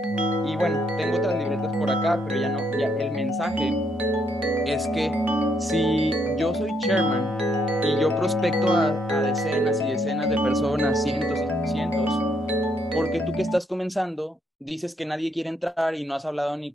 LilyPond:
<<
  \new Staff \with { instrumentName = "Marimba" } { \time 3/4 \key a \major \tempo 4 = 106 r16 fis''16 b'16 r16 b'16 fis''16 r16 gis'16 cis''16 e''16 cis''16 fis''16 | r16 fis''16 b'16 r16 b'16 fis''16 r16 gis'16 cis''16 e''16 cis''16 fis''16 | r16 a''16 cis''16 r16 cis''16 a''16 r16 a'16 d''16 e''16 d''16 a''16 | r16 a''16 cis''16 r16 cis''16 a''16 r16 a'16 d''16 e''16 d''16 a''16 |
b'16 fis''16 b'16 r16 b'16 fis''16 r16 gis'16 cis''16 e''16 cis''16 fis''16 | b'16 fis''16 b'16 r16 b'16 fis''16 r16 gis'16 cis''16 e''16 cis''16 fis''16 | cis''16 a''16 cis''16 r16 cis''16 a''16 r16 a'16 d''16 e''16 d''16 a''16 | cis''16 a''16 cis''16 r16 cis''16 a''16 r16 a'16 d''16 e''16 d''16 a''16 | }
  \new Staff \with { instrumentName = "Vibraphone" } { \time 3/4 \key a \major b'16 e'16 r8 gis'16 r16 b'16 a'16 r4 | b'16 e'16 r8 gis'16 r16 b'16 a'16 r4 | cis''16 d'16 r8 a'16 r16 cis''16 b'16 r4 | cis''16 d'16 r8 a'16 r16 cis''16 b'16 r4 |
b'16 e'16 r8 gis'16 r16 b'16 a'16 r4 | b'16 e'16 r8 gis'16 r16 b'16 a'16 r4 | cis''16 d'16 r8 a'16 r16 cis''16 b'16 r4 | cis''16 d'16 r8 a'16 r16 cis''16 b'16 r4 | }
  \new Staff \with { instrumentName = "Marimba" } { \time 3/4 \key a \major gis16 r8. gis16 r8 b16 r8 gis16 r16 | gis16 r8. gis16 r8 b16 r8 gis16 r16 | a16 r8. a16 r8 cis'16 r8 a16 r16 | a16 r8. a16 r8 cis'16 r8 a16 r16 |
gis16 r8. gis16 r8 b16 r8 gis16 r16 | gis16 r8. gis16 r8 b16 r8 gis16 r16 | a16 r8. a16 r8 cis'16 r16 e16 a16 r16 | a16 r8. a16 r8 cis'16 r16 e16 a16 r16 | }
  \new Staff \with { instrumentName = "Bass clarinet" } { \clef bass \time 3/4 \key a \major a,2.~ | a,2. | e,2.~ | e,2. |
a,2.~ | a,2. | e,2.~ | e,2. | }
>>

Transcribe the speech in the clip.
Y bueno, tengo otras libretas por acá, pero ya no, ya el mensaje es que si yo soy chairman y yo prospecto a, decenas y decenas de personas, cientos y cientos, porque tú que estás comenzando dices que nadie quiere entrar y no has hablado ni